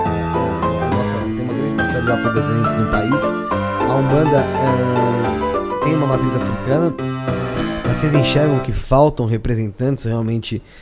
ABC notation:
X:1
M:2/4
L:1/16
Q:"Swing 16ths" 1/4=104
K:C
V:1 name="Honky-tonk piano"
[Aa]2 [Bb]2 [cc'] [Gg] [Bb]2 | z4 [gg']2 [ff'] [dd']- | [dd']2 [ee']2 [ff'] [cc'] [dd']2 | [cc']2 [Aa]2 [Gg] [Aa] [Gg] [Aa] |
[Bb]2 [Aa]2 [Gg] [Bb] [dd'] [Bb] | [cc']8- | [cc']6 z2 | [C,G,EGce]2 z6 |]
V:2 name="Honky-tonk piano" clef=bass
E,,2 [E,G,C]2 E,,2 [_A,,,_A,,]2 | A,,2 [E,A,^C]2 E,,2 [E,A,C]2 | D,2 [F,A,D]2 A,,2 [F,A,D]2 | G,,2 [G,CE]2 C,2 [^F,,,^F,,]2 |
G,,2 [G,DF]2 D,,2 [G,DF]2 | C,2 [G,CE]2 G,,2 [G,CE]2 | C,2 [B,,,B,,]2 [A,,,A,,]2 [B,,,B,,]2 | z8 |]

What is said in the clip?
A, a- nossa, tem uma grande parcela de afrodescendentes no país. A Umbanda ah, tem uma matriz africana. Mas vocês enxergam que faltam representantes realmente